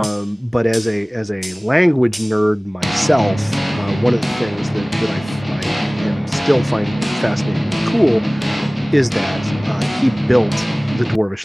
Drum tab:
CC |--------|x-x-x-x-|x-x-x-x-|x-x-x-x-|
HH |x-x-x-x-|--------|--------|--------|
SD |--------|----o---|----o---|----o---|
BD |--------|o-o-o-o-|o-o-o-o-|o-o-o-o-|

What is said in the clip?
um but as a as a language nerd myself uh one of the things that that i i am still find fascinating and cool is that uh he built the dwarvish